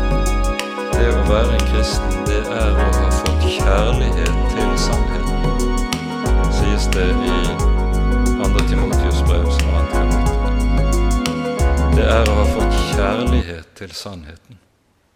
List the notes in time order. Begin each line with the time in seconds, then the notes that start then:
Already playing: F#1 G#3 C#4 D#4 F#4 B4 C#5 G#5 D#6
0.11 C#5, low conga, shaker
0.26 F#4, open hi-hat, shaker
0.44 open hi-hat, shaker
0.59 B4, finger snap, shaker
0.78 B4, shaker
0.90 B1 G#3 C#4 D#4 F#4, kick, open hi-hat, shaker
0.95 B4
1.11 open hi-hat, shaker
1.26 G#4, kick, low conga, shaker
1.44 B4, open hi-hat, shaker
1.59 finger snap, open hi-hat, shaker
1.78 C#5, shaker
1.90 F#1 G#3 C#4 D#4 F#4, kick, shaker
1.95 B4
2.11 open hi-hat, shaker
2.26 G#4, kick, open hi-hat, shaker
2.44 B4, open hi-hat, shaker
2.60 B1, shaker
2.75 G#3 C#4 D#4 F#4 G#4, shaker
2.80 C#5
2.93 B4, open hi-hat, shaker
3.11 open hi-hat, shaker
3.26 D#2 C#5, finger snap, low conga, shaker
3.44 F#4, shaker
3.57 G#1 G#3 B3 C#4 F#4 F#5 A#5 C#6, kick, open hi-hat, shaker
3.62 A#4
3.78 open hi-hat, high conga, shaker
3.93 G#4, kick, low conga, shaker
4.11 A#4, shaker
4.26 finger snap, open hi-hat, high conga, shaker
4.44 B4, shaker
4.57 D#1 G#3 B3 C#4 F#4, shaker
4.62 A#4
4.78 open hi-hat, high conga, shaker
4.92 G#4, kick, open hi-hat, shaker
5.11 A#4, shaker
5.27 high conga, shaker
5.44 B4, low conga, shaker
5.59 F#4, open hi-hat, shaker
5.78 open hi-hat, shaker
5.92 A#4, finger snap, high conga, shaker
6.10 A#4, shaker
6.24 G#1 G#3 B3 C#4 F#4, kick, open hi-hat, shaker
6.28 A#4
6.44 open hi-hat, high conga, shaker
6.58 G#4, kick, low conga, shaker
6.78 A#4, shaker
6.92 finger snap, open hi-hat, high conga, shaker
7.11 B4, shaker
7.24 D#1 G#3 B3 C#4 F#4, shaker
7.29 A#4
7.44 open hi-hat, high conga, shaker
7.59 G#1 G#4, kick, open hi-hat, shaker
7.78 A#4, shaker
7.92 high conga, shaker
8.11 B4, shaker
8.26 F#4, open hi-hat, shaker
8.44 G#1, open hi-hat, low conga, shaker
8.59 A#4, finger snap, high conga, low conga, shaker
8.78 A#4, low conga, shaker
8.90 C#2 G#3 B3 C#4 F4 F5 C#6, kick, open hi-hat, shaker
8.95 B4
9.11 open hi-hat, high conga, shaker
9.26 G#4, kick, low conga, shaker
9.44 B4, shaker
9.59 finger snap, open hi-hat, high conga, shaker
9.78 C#5, shaker
9.91 G#1 G#3 B3 C#4 F4, shaker
9.95 B4
10.11 open hi-hat, high conga, shaker
10.26 G#4, kick, open hi-hat, shaker
10.44 B4, shaker
10.60 high conga, shaker
10.78 C#5, low conga, shaker
10.93 F4, open hi-hat, shaker
11.11 open hi-hat, shaker
11.26 B4, finger snap, high conga, shaker
11.45 B4, shaker
11.57 C#2 G#3 B3 C#4 F4, kick, open hi-hat, shaker
11.62 B4
11.77 open hi-hat, high conga, shaker
11.92 G#4, kick, low conga, shaker
12.11 B4, open hi-hat, shaker
12.26 finger snap, open hi-hat, high conga, shaker
12.44 C#5, open hi-hat, shaker
12.57 G#1 G#3 B3 C#4 F4, shaker
12.62 B4
12.77 open hi-hat, high conga, shaker
12.93 G#4, kick, open hi-hat, shaker
13.11 B4, shaker
13.26 C#2, high conga, shaker